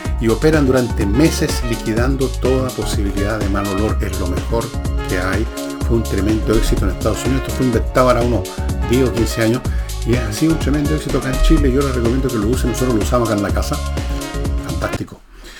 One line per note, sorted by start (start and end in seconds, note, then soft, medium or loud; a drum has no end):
0.00 0.82 C#4 medium
0.00 0.10 D#4 medium
0.00 0.82 F5 medium
0.05 0.60 F#1 loud
0.05 1.95 F#4 medium
0.05 2.74 F#4 medium
0.05 1.95 A5 medium
0.05 kick loud
0.05 closed hi-hat medium
0.05 shaker medium
0.05 shaker soft
0.18 shaker soft
0.29 snare medium
0.29 open hi-hat loud
0.29 shaker medium
0.42 closed hi-hat soft
0.42 closed hi-hat medium
0.42 shaker soft
0.53 kick loud
0.53 snare loud
0.53 shaker medium
0.53 shaker soft
0.58 2.70 C#5 medium
0.66 0.74 F#2 medium
0.66 0.81 F#3 medium
0.66 0.81 C#4 medium
0.66 0.81 F#4 medium
0.66 0.81 A4 medium
0.66 0.81 C#5 medium
0.66 shaker soft
0.77 open hi-hat loud
0.77 shaker medium
0.90 1.44 C#2 medium
0.90 1.35 F#3 medium
0.90 1.35 C#4 medium
0.90 1.35 F#4 medium
0.90 1.35 A4 medium
0.90 1.35 F#5 loud
0.90 kick medium
0.90 closed hi-hat soft
0.90 shaker soft
1.01 kick loud
1.01 closed hi-hat medium
1.01 shaker medium
1.01 shaker soft
1.14 1.23 G#4 loud
1.14 snare soft
1.14 shaker soft
1.25 1.37 F4 medium
1.25 open hi-hat loud
1.25 shaker medium
1.38 1.53 F#3 medium
1.38 1.53 C#4 medium
1.38 1.53 F#4 medium
1.38 1.53 A4 medium
1.38 1.53 C#5 medium
1.38 closed hi-hat medium
1.38 shaker soft
1.49 1.58 F#1 medium
1.49 1.59 A4 loud
1.49 kick loud
1.49 snare loud
1.49 closed hi-hat medium
1.49 shaker medium
1.49 shaker soft
1.62 1.72 D#5 loud
1.62 snare medium
1.62 shaker soft
1.73 1.90 G#3 medium
1.73 1.90 C#4 medium
1.73 1.90 F#4 medium
1.73 1.90 A4 medium
1.73 1.90 F#5 medium
1.73 open hi-hat loud
1.73 shaker medium
1.79 closed hi-hat medium
1.86 closed hi-hat medium
1.86 closed hi-hat soft
1.86 shaker soft
1.97 2.52 G#1 loud
1.97 3.87 F#4 medium
1.97 3.87 G#4 medium
1.97 7.73 G#4 loud
1.97 3.87 C#6 medium
1.97 kick loud
1.97 closed hi-hat medium
1.97 shaker medium
1.97 shaker soft
2.10 shaker soft
2.21 8.50 D#5 medium
2.21 open hi-hat loud
2.21 shaker medium
2.34 closed hi-hat medium
2.34 closed hi-hat soft
2.34 shaker soft
2.45 2.57 D#5 medium
2.45 kick loud
2.45 snare loud
2.45 open hi-hat medium
2.45 shaker soft
2.58 2.66 G#2 medium
2.58 2.73 G#3 medium
2.58 2.73 D#4 medium
2.58 2.73 F#4 medium
2.58 2.73 G#4 medium
2.58 2.73 C#5 medium
2.58 shaker soft
2.69 open hi-hat loud
2.69 shaker medium
2.75 4.53 A#5 medium
2.82 3.19 D#1 medium
2.82 3.15 G#3 medium
2.82 3.15 D#4 medium
2.82 3.15 F#4 medium
2.82 3.15 G#4 medium
2.82 3.15 F5 medium
2.82 closed hi-hat soft
2.82 shaker soft
2.93 kick loud
2.93 closed hi-hat medium
2.93 shaker medium
2.93 shaker soft
3.06 snare soft
3.06 shaker soft
3.17 3.26 G#2 loud
3.17 3.62 G#3 medium
3.17 3.62 D#4 medium
3.17 3.62 F#4 medium
3.17 3.62 G#4 medium
3.17 3.29 C#5 medium
3.17 3.62 F5 medium
3.17 kick medium
3.17 open hi-hat loud
3.17 shaker medium
3.30 closed hi-hat soft
3.30 shaker soft
3.41 kick loud
3.41 snare loud
3.41 closed hi-hat medium
3.41 shaker medium
3.41 shaker soft
3.54 3.94 D#5 loud
3.54 shaker soft
3.65 3.82 D#4 medium
3.65 3.82 F#4 medium
3.65 3.82 G#4 medium
3.65 3.82 D#5 medium
3.65 snare medium
3.65 open hi-hat loud
3.65 shaker medium
3.71 closed hi-hat medium
3.78 3.86 C#2 medium
3.78 open hi-hat medium
3.78 shaker soft
3.89 4.44 C#2 loud
3.89 8.50 C#4 loud
3.89 9.61 C#5 medium
3.89 7.69 C6 medium
3.89 7.69 F6 medium
3.89 kick loud
3.89 closed hi-hat medium
3.89 shaker medium
3.89 shaker soft
4.02 shaker soft
4.13 snare medium
4.13 open hi-hat loud
4.13 shaker medium
4.26 closed hi-hat medium
4.26 closed hi-hat soft
4.26 shaker soft
4.37 kick loud
4.37 snare loud
4.37 shaker medium
4.37 shaker soft
4.50 4.58 G#1 medium
4.50 4.65 C#3 medium
4.50 4.65 C#4 medium
4.50 4.65 F4 medium
4.50 4.65 G#4 medium
4.50 4.65 C5 medium
4.50 shaker soft
4.61 open hi-hat loud
4.61 shaker medium
4.72 5.28 G#1 medium
4.72 5.19 C#3 medium
4.72 5.19 C#4 medium
4.72 5.19 F4 medium
4.72 5.19 G#4 medium
4.72 5.19 D#5 medium
4.72 8.50 F5 medium
4.72 kick medium
4.72 closed hi-hat soft
4.72 shaker soft
4.85 kick loud
4.85 closed hi-hat medium
4.85 shaker medium
4.85 shaker soft
4.98 5.07 G#4 medium
4.98 snare soft
4.98 shaker soft
5.09 5.21 F4 medium
5.09 open hi-hat loud
5.09 shaker medium
5.22 5.38 C#3 medium
5.22 5.38 C#4 medium
5.22 5.38 F4 medium
5.22 5.38 G#4 medium
5.22 5.38 C5 medium
5.22 closed hi-hat medium
5.22 shaker soft
5.33 5.42 C#2 medium
5.33 kick loud
5.33 snare loud
5.33 closed hi-hat medium
5.33 shaker medium
5.33 shaker soft
5.46 snare medium
5.46 shaker soft
5.57 5.74 C#3 medium
5.57 5.74 C#4 medium
5.57 5.74 F4 medium
5.57 5.74 G#4 medium
5.57 5.74 D#5 medium
5.57 open hi-hat loud
5.57 shaker medium
5.63 closed hi-hat medium
5.70 closed hi-hat soft
5.70 closed hi-hat medium
5.70 shaker soft
5.81 6.36 C#2 loud
5.81 kick loud
5.81 closed hi-hat medium
5.81 shaker medium
5.81 shaker soft
5.94 shaker soft
6.05 open hi-hat loud
6.05 shaker medium
6.18 closed hi-hat soft
6.18 shaker soft
6.29 kick loud
6.29 snare loud
6.29 open hi-hat medium
6.29 shaker soft
6.42 6.50 G#1 medium
6.42 6.57 C#3 medium
6.42 6.57 C#4 medium
6.42 6.57 F4 medium
6.42 6.57 G#4 medium
6.42 6.57 C5 medium
6.42 shaker soft
6.53 6.65 D#4 medium
6.53 open hi-hat loud
6.53 shaker medium
6.66 6.96 G#1 medium
6.66 7.11 C#3 medium
6.66 7.11 C#4 medium
6.66 7.11 F4 medium
6.66 7.11 G#4 medium
6.66 7.11 D#5 medium
6.66 closed hi-hat medium
6.66 shaker soft
6.77 kick loud
6.77 closed hi-hat medium
6.77 shaker medium
6.77 shaker soft
6.90 snare soft
6.90 shaker soft
7.01 7.10 F2 loud
7.01 kick medium
7.01 open hi-hat loud
7.01 shaker medium
7.14 7.29 C#3 medium
7.14 7.29 C#4 medium
7.14 7.47 F4 loud
7.14 7.29 F4 medium
7.14 7.29 G#4 medium
7.14 7.29 C5 medium
7.14 closed hi-hat medium
7.14 shaker soft
7.25 7.34 G#1 loud
7.25 kick loud
7.25 snare loud
7.25 closed hi-hat medium
7.25 shaker medium
7.25 shaker soft
7.38 shaker soft
7.49 7.58 C#2 medium
7.49 7.66 F#3 medium
7.49 7.66 C#4 medium
7.49 7.78 D#4 medium
7.49 7.66 F4 medium
7.49 7.66 G#4 medium
7.49 7.66 D#5 medium
7.49 snare medium
7.49 open hi-hat loud
7.49 shaker medium
7.55 closed hi-hat medium
7.62 open hi-hat medium
7.62 shaker soft
7.73 8.28 F#1 loud
7.73 10.42 F#4 medium
7.73 11.53 F#4 medium
7.73 9.63 A5 loud
7.73 kick loud
7.73 closed hi-hat medium
7.73 shaker medium
7.73 shaker soft
7.86 shaker soft
7.97 snare medium
7.97 open hi-hat medium
7.97 shaker medium
8.07 10.42 C#5 medium
8.07 closed hi-hat medium
8.07 closed hi-hat soft
8.07 shaker soft
8.21 kick loud
8.21 snare loud
8.21 shaker medium
8.21 shaker soft
8.34 8.42 F#2 loud
8.34 8.49 F#3 medium
8.34 8.49 C#4 medium
8.34 8.49 F#4 medium
8.34 8.49 A4 medium
8.34 8.49 C#5 medium
8.34 shaker soft
8.45 open hi-hat loud
8.45 shaker medium
8.58 9.12 C#2 medium
8.58 9.03 F#3 medium
8.58 9.03 C#4 medium
8.58 9.03 F#4 medium
8.58 9.03 A4 medium
8.58 9.03 F#5 medium
8.58 kick medium
8.58 closed hi-hat medium
8.58 shaker soft
8.69 kick loud
8.69 closed hi-hat medium
8.69 shaker medium
8.69 shaker soft
8.82 8.91 G#4 loud
8.82 snare soft
8.82 shaker soft
8.93 9.05 F4 medium
8.93 open hi-hat loud
8.93 shaker medium
9.06 9.21 F#3 medium
9.06 9.21 C#4 medium
9.06 9.21 F#4 medium
9.06 9.21 A4 medium
9.06 9.21 C#5 medium
9.06 closed hi-hat medium
9.06 shaker soft
9.17 9.26 F#1 medium
9.17 9.27 A4 loud
9.17 kick loud
9.17 snare loud
9.17 closed hi-hat medium
9.17 shaker medium
9.17 shaker soft
9.30 9.40 D#5 medium
9.30 snare medium
9.30 shaker soft
9.41 9.58 G#3 medium
9.41 9.58 C#4 medium
9.41 9.58 F#4 medium
9.41 9.58 A4 medium
9.41 9.58 F#5 medium
9.41 open hi-hat loud
9.41 shaker medium
9.48 closed hi-hat medium
9.54 closed hi-hat medium
9.54 closed hi-hat soft
9.54 shaker soft
9.65 10.20 G#1 loud
9.65 11.55 G#4 medium
9.65 14.97 G#4 medium
9.65 11.55 C#6 medium
9.65 kick loud
9.65 closed hi-hat medium
9.65 shaker medium
9.65 shaker soft
9.78 shaker soft
9.89 open hi-hat loud
9.89 shaker medium
10.02 closed hi-hat soft
10.02 closed hi-hat medium
10.02 shaker soft
10.12 14.97 D#5 medium
10.12 10.25 D#5 medium
10.12 kick loud
10.12 snare loud
10.12 open hi-hat medium
10.12 shaker soft
10.26 10.34 G#2 loud
10.26 10.41 G#3 medium
10.26 10.41 D#4 medium
10.26 10.41 F#4 medium
10.26 10.41 G#4 medium
10.26 10.41 C#5 medium
10.26 shaker soft
10.37 snare loud
10.37 open hi-hat loud
10.37 shaker medium
10.50 10.80 D#1 medium
10.50 10.83 G#3 medium
10.50 10.83 D#4 medium
10.50 10.83 F#4 medium
10.50 10.83 G#4 medium
10.50 10.83 F5 medium
10.50 12.49 A#5 medium
10.50 snare loud
10.50 closed hi-hat medium
10.50 shaker medium
10.50 shaker soft
10.61 kick loud
10.61 snare loud
10.61 closed hi-hat medium
10.61 shaker medium
10.61 shaker soft
10.74 snare loud
10.74 shaker medium
10.74 shaker soft
10.85 10.94 C#2 loud
10.85 11.30 G#3 medium
10.85 11.30 D#4 medium
10.85 11.30 F#4 medium
10.85 11.30 G#4 medium
10.85 10.97 C#5 medium
10.85 11.30 F5 medium
10.85 kick medium
10.85 open hi-hat loud
10.85 shaker medium
10.98 closed hi-hat medium
10.98 shaker soft
11.09 11.18 D#1 loud
11.09 snare soft
11.09 snare loud
11.09 closed hi-hat medium
11.09 shaker medium
11.09 shaker soft
11.22 11.62 D#5 loud
11.22 snare medium
11.22 shaker medium
11.22 shaker soft
11.33 11.42 G#1 medium
11.33 11.50 D#4 medium
11.33 11.50 F#4 medium
11.33 11.50 G#4 medium
11.33 11.50 D#5 medium
11.33 snare medium
11.33 open hi-hat loud
11.33 shaker medium
11.39 closed hi-hat medium
11.46 open hi-hat medium
11.46 shaker medium
11.46 shaker soft
11.57 12.12 C#2 loud
11.57 14.97 C#4 medium
11.57 14.97 C#5 medium
11.57 14.97 C6 medium
11.57 14.97 F6 medium
11.57 kick loud
11.57 closed hi-hat medium
11.57 ride medium
11.57 shaker medium
11.57 shaker soft
11.70 shaker soft
11.77 14.97 F5 medium
11.77 snare medium
11.77 open hi-hat loud
11.77 ride medium
11.77 shaker medium
11.81 shaker medium
11.94 closed hi-hat medium
11.94 closed hi-hat soft
11.94 shaker soft
12.05 kick loud
12.05 snare loud
12.05 ride medium
12.05 shaker medium
12.05 shaker soft
12.18 12.26 G#1 medium
12.18 12.33 C#3 medium
12.18 12.33 C#4 medium
12.18 12.33 F4 medium
12.18 12.33 G#4 medium
12.18 12.33 C5 medium
12.18 shaker soft
12.29 open hi-hat loud
12.29 ride medium
12.29 shaker medium
12.42 12.96 G#1 medium
12.42 12.87 C#3 medium
12.42 12.87 C#4 medium
12.42 12.87 F4 medium
12.42 12.87 G#4 medium
12.42 12.87 D#5 medium
12.42 kick medium
12.42 closed hi-hat medium
12.42 shaker soft
12.53 kick loud
12.53 closed hi-hat medium
12.53 ride medium
12.53 shaker loud
12.53 shaker soft
12.66 12.75 G#4 medium
12.66 snare soft
12.66 shaker soft
12.77 12.89 F4 medium
12.77 open hi-hat loud
12.77 ride medium
12.77 shaker medium
12.90 13.05 C#3 medium
12.90 13.05 C#4 medium
12.90 13.05 F4 medium
12.90 13.05 G#4 medium
12.90 13.05 C5 medium
12.90 closed hi-hat medium
12.90 shaker soft
13.01 13.10 C#2 medium
13.01 kick loud
13.01 snare loud
13.01 closed hi-hat medium
13.01 ride medium
13.01 shaker medium
13.01 shaker soft
13.14 snare medium
13.14 shaker soft
13.25 13.42 C#3 medium
13.25 13.42 C#4 medium
13.25 13.42 F4 medium
13.25 13.42 G#4 medium
13.25 13.42 D#5 medium
13.25 open hi-hat loud
13.25 ride medium
13.25 shaker medium
13.32 closed hi-hat medium
13.38 closed hi-hat soft
13.38 closed hi-hat medium
13.38 shaker soft
13.49 14.04 C#2 loud
13.49 kick loud
13.49 closed hi-hat medium
13.49 ride medium
13.49 shaker medium
13.49 shaker soft
13.62 shaker soft
13.73 open hi-hat loud
13.73 ride medium
13.73 shaker medium
13.86 closed hi-hat soft
13.86 closed hi-hat medium
13.86 shaker soft
13.97 kick loud
13.97 snare loud
13.97 open hi-hat medium
13.97 ride medium
13.97 shaker soft
14.10 14.18 G#1 medium
14.10 14.25 C#3 medium
14.10 14.25 C#4 medium
14.10 14.25 F4 medium
14.10 14.25 G#4 medium
14.10 14.25 C5 medium
14.10 shaker soft
14.21 14.33 D#4 medium
14.21 open hi-hat loud
14.21 ride medium
14.21 shaker medium
14.34 14.64 G#1 medium
14.34 14.79 C#3 medium
14.34 14.79 C#4 medium
14.34 14.79 F4 medium
14.34 14.79 G#4 medium
14.34 14.79 D#5 loud
14.34 closed hi-hat medium
14.34 shaker soft
14.45 kick loud
14.45 closed hi-hat medium
14.45 ride medium
14.45 shaker medium
14.45 shaker soft
14.58 snare soft
14.58 shaker soft
14.69 14.78 F2 loud
14.69 kick medium
14.69 open hi-hat loud
14.69 ride medium
14.69 shaker medium
14.82 14.97 C#3 medium
14.82 14.97 C#4 medium
14.82 14.97 F4 medium
14.82 14.97 F4 loud
14.82 14.97 G#4 medium
14.82 14.97 C5 medium
14.82 closed hi-hat medium
14.82 shaker soft
14.93 14.97 G#1 loud
14.93 kick loud
14.93 snare loud
14.93 closed hi-hat medium
14.93 ride medium
14.93 shaker medium
14.93 shaker soft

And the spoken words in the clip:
y operan durante meses liquidando toda posibilidad de mal olor. Es lo mejor que hay. Fue un tremendo éxito en Estados Unidos. Esto fue inventado ahora unos 10 o 15 años y ha sido un tremendo éxito acá en Chile. Yo les recomiendo que lo usen. Nosotros lo usamos acá en la casa. Fantástico.